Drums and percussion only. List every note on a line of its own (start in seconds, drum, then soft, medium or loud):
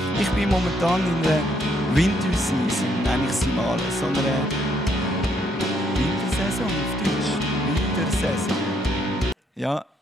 0.17 snare medium
0.33 kick medium
0.51 kick loud
0.51 crash loud
0.88 ride medium
1.24 snare loud
1.24 ride medium
1.60 ride medium
1.97 kick loud
1.97 ride medium
2.33 kick medium
2.33 ride medium
2.70 snare loud
2.70 ride medium
3.05 kick medium
3.05 ride medium
3.41 kick loud
3.41 ride medium
3.78 ride medium
4.15 snare loud
4.15 ride medium
4.50 ride medium
4.87 kick loud
4.87 ride loud
5.24 kick medium
5.24 ride medium
5.61 snare medium
5.61 ride loud
5.96 kick medium
5.96 ride medium
6.16 snare soft
6.32 kick loud
6.32 ride loud
6.69 ride medium
7.05 snare loud
7.05 ride medium
7.42 ride medium
7.77 kick loud
7.77 ride medium
8.13 kick medium
8.13 ride medium
8.49 snare loud
8.49 ride medium
8.85 kick medium
8.85 ride medium
9.21 kick loud
9.21 ride medium